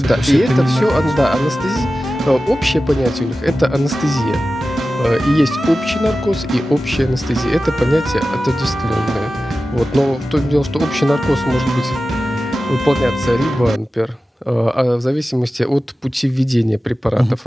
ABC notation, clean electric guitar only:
X:1
M:4/4
L:1/8
Q:"Swing" 1/4=139
K:Cmix
V:1 name="Clean electric guitar" clef=bass
[C,G,] [C,G,] [C,A,] [C,A,] [C,G,] [C,G,] [C,G,] [C,G,] | [F,,C,] [F,,C,] [F,,D,] [F,,D,] [F,,C,] [F,,C,] [F,,C,] [F,,C,] | [C,G,] [C,G,] [C,A,] [C,A,] [C,G,] [C,G,] [C,G,] [C,G,] | [C,G,] [C,G,] [C,A,] [C,A,] [C,G,] [C,G,] [C,G,] [C,G,] |
[G,,D,] [G,,D,] [G,,E,] [G,,E,] [G,,D,] [G,,D,] [G,,D,] [G,,D,] | [G,,D,] [G,,D,] [G,,E,] [G,,E,] [G,,D,] [G,,D,] [G,,D,] [G,,D,] | [C,G,] [C,G,] [C,A,] [C,A,] [C,G,] [C,G,] [C,G,] [C,G,] | [C,G,] [C,G,] [C,A,] [C,A,] [C,G,] [C,G,] [C,G,] [C,G,] |]